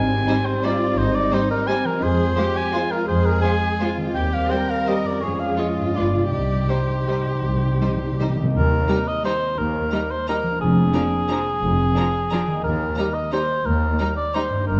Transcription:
Already playing: G#1 G#2 G3 C4 D#4 C5 G#5
0.27 G3 D#4 C5
0.46 C5
0.63 G3 D#4 F4 C5 D5
0.98 G#1 D#4 C5
1.15 D5
1.32 G3 D#4 C5
1.51 A#4
1.67 G3 C4 D#4 C5 G#5
1.84 F3 A#4
1.89 G#3
1.93 F4
1.98 C5
2.02 F2 G#3 C4 G#4 C5
2.37 G#3 F4 G4 C5
2.56 G#5
2.73 G#3 F4 C5
2.91 A#4
3.08 F2 G#4 C5
3.26 A#4
3.42 G#3 F4 C5 G#5
3.80 G#3 F4 C5
3.97 D#3
4.01 C4
4.06 G4
4.10 C4 C5
4.14 D#2 G3 G4 G5
4.34 F5
4.49 G3 G4 A#4 C5 G5
4.70 F5
4.86 G3 G4 C5 D#5
5.04 F2 D5
5.09 C#4
5.14 F4
5.18 G#4
5.22 F2 G#3 C#4 G#4 C#5
5.40 F5
5.57 G#3 F4 C#5 D#5
5.77 G2
5.81 B3
5.86 F4
5.90 G#4
5.95 G1 G#3 F4 B4 D5
6.14 C3
6.18 C4
6.23 D#4
6.27 C2 D#4 G4
6.32 C3 G3 G4 D5
6.40 C3
6.47 C3
6.55 C3
6.68 G3 D#4 C5
6.89 C3
6.96 C3
7.07 G3 D#4 C5
7.12 C3
7.18 C3
7.26 C3
7.34 C3
7.42 C2 C3
7.49 C3
7.56 C3
7.64 C3
7.80 C3 G3 D#4 C5
7.88 C3
7.96 C3
8.04 C3
8.12 C3
8.19 C3 G3 D#4 C5
8.28 C3
8.36 C3 D#3
8.41 C3 A#3
8.45 D#4
8.50 D#2 G4
8.54 D#2 A#4
8.88 G3 D#4 A#5
9.08 D#5
9.24 G3 D#4 C5 A#5
9.58 D#2 A#4
9.92 G3 D#4 A#5
10.11 C5
10.27 G3 D#4 A#4 A#5
10.43 F3
10.47 A#3
10.52 D4
10.56 F4
10.61 F1 F2 G#4
10.94 F3 D4 A#5
11.29 F3 D4 A#5
11.61 F1 F2
11.95 F3 D4 A#5
12.31 F3 D4 A#5
12.47 D#3
12.51 A#3
12.56 D#4
12.60 D#2 G4 A#4
12.64 D#2
12.97 G3 D#4 A#5
13.14 D#5
13.32 G3 D#4 C5 A#5
13.65 D#2 A#4
13.99 G3 D#4 A#5
14.17 D5
14.34 G3 D#4 C5 A#5
14.50 G2
14.54 A#3
14.59 D#4
14.63 G4
14.67 G1 G2 A#4

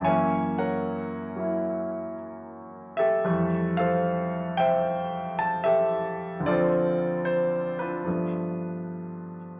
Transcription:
Already playing: F#2
0.01 E3 C#5 E5 G#5
0.06 A#3 C#4
0.58 A#4 C#5 F#5
1.36 F#3 A#3 E4
2.97 G4 A4 E5
3.24 F2 E3 G3 A3
3.77 A4 C5 F5
4.57 C5 E5 G5
5.39 A5
5.64 G4 A4 E5
6.40 D2 D3
6.46 F3 F4 A4 D5
6.51 C4
7.25 C5
7.79 D4 F4 B4
8.04 G2 F3 A3
8.09 B3

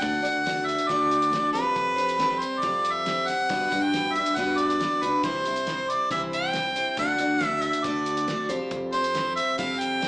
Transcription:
0.00 D2 D3 A3 D4 F#4 D5 F#5, kick, closed hi-hat
0.22 D2 D4 F#4 D5, closed hi-hat
0.45 A3 D4 F#4 D5, snare, closed hi-hat
0.65 E5, closed hi-hat
0.78 closed hi-hat
0.88 D2 D3 A3 D4 F#4 D5, kick, closed hi-hat
1.11 closed hi-hat
1.22 closed hi-hat
1.30 A3 D4 F#4 D5, snare, closed hi-hat
1.53 F2 F3 G3 C4 G4 B4, closed hi-hat
1.76 F2, kick, closed hi-hat
1.96 C4 G4 C5, closed hi-hat
2.09 closed hi-hat
2.18 G3 C4 G4 C5, snare, closed hi-hat
2.39 C5, closed hi-hat
2.59 F3 G3 C4 G4 C5 D5, kick
2.63 F2, closed hi-hat
2.85 closed hi-hat
2.92 E5
3.06 G3 C4 G4 C5, snare, closed hi-hat
3.28 F#5, snare, closed hi-hat
3.49 G2 G3 B3 D4 F#4 B4, kick, closed hi-hat
3.72 G2 D4 F#4 B4, kick, closed hi-hat
3.83 G5
3.94 B3 D4 F#4 B4, snare, closed hi-hat
4.13 F#4 B4 E5, closed hi-hat
4.18 D4
4.26 closed hi-hat
4.36 G2 G3 B3 D4 F#4 B4 F#5, kick, closed hi-hat
4.58 D5, closed hi-hat
4.70 closed hi-hat
4.79 B3 D4 F#4 B4, snare, closed hi-hat
5.02 C#2 D4 F#4 B4, closed hi-hat
5.23 C2 C3 E3 G3 C4 E4 C5, kick, closed hi-hat
5.45 G3 C4 E4 C5, closed hi-hat
5.56 closed hi-hat
5.67 G3 C4 E4 C5, snare, closed hi-hat
5.90 D5, closed hi-hat
6.10 C2 C3 E3 G3 C4 E4 C5 E5, kick, closed hi-hat
6.33 G5, closed hi-hat
6.53 G3 C4 E4 C5, snare, closed hi-hat
6.76 G3 C4 E4 C5, closed hi-hat
6.97 D2 D3 A3 D4 F#4 D5 F#5, kick, closed hi-hat
7.18 D2 D4 F#4 D5, closed hi-hat
7.40 A3 D4 F#4 D5, snare, closed hi-hat
7.45 E5
7.62 E5, closed hi-hat
7.73 closed hi-hat
7.84 D2 D3 A3 D4 F#4 D5, kick, closed hi-hat
8.06 closed hi-hat
8.17 closed hi-hat
8.28 A3 D4 F#4 D5, snare, closed hi-hat
8.49 F2 F3 G3 C4 G4 C5, closed hi-hat
8.71 F2, kick, closed hi-hat
8.93 C4 G4 C5, closed hi-hat
9.04 closed hi-hat
9.14 G3 C4 G4 C5, snare, closed hi-hat
9.36 E5, closed hi-hat
9.58 F2 F3 G3 C4 G4 C5 F5, kick, closed hi-hat
9.79 G5, closed hi-hat
10.01 G3 C4 G4 C5, snare, closed hi-hat

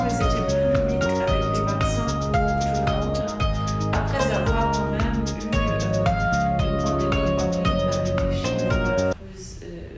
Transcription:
Already playing: A#1 F#3 D#4 F#4 A#4 D#5 F5
0.08 C#4, shaker
0.20 A#3 D#5, kick, shaker
0.34 F#3, shaker
0.48 C#2 C#5, shaker
0.75 A#3, finger snap, kick, shaker
0.88 F#3, shaker
1.01 F#2 A#4, shaker
1.14 C#4, shaker
1.27 G#1 G#3 D#5, kick, shaker
1.40 D#5, shaker
1.55 shaker
1.60 G#4
1.67 D#4, shaker
1.81 D#5, finger snap, kick, shaker
1.94 shaker
2.07 C#2 G#4, shaker
2.20 D#4, shaker
2.34 A#3 F5, kick, shaker
2.47 G#3, shaker
2.60 A#3, shaker
2.74 shaker
2.87 G#3 D#5, finger snap, kick, shaker
3.00 D#5, shaker
3.15 shaker
3.27 D#4, shaker
3.40 G#1 D#5, kick, shaker
3.54 shaker
3.66 G#4, shaker
3.80 D#4, shaker
3.93 A#3, finger snap, kick, shaker
4.07 G#3, shaker
4.19 C#2 A#3 C5, shaker
4.34 shaker
4.46 G#3 A#4, kick, shaker
4.60 D#5, shaker
4.73 shaker
4.86 D#4
5.00 finger snap, kick, shaker
5.13 shaker
5.26 G#4, shaker
5.39 D#4, shaker
5.52 G#1 G#3 F4 C#5, kick, shaker
5.65 F3, shaker
5.79 G#3 C#5, shaker
5.93 shaker
6.05 F3 F5, finger snap, kick, shaker
6.18 G#4, shaker
6.32 C#2, shaker
6.40 shaker
6.45 C#4
6.59 D#5, kick, shaker
6.80 shaker
6.85 D#4, shaker
6.98 C#4, shaker
7.11 G#3 C#5, finger snap, kick, shaker
7.25 F3, shaker
7.38 G#3, shaker
7.52 shaker
7.64 F#1 F#3 D#5, kick, shaker
7.78 F#4 A#4, shaker
7.92 shaker
8.04 C#4, shaker
8.18 finger snap, kick, shaker
8.40 A#1 D#4 A#4 C5
8.45 shaker
8.58 C#4, shaker
8.70 A#3 A#4, kick, shaker
8.84 F#3, shaker
8.97 F#2 A#3, shaker

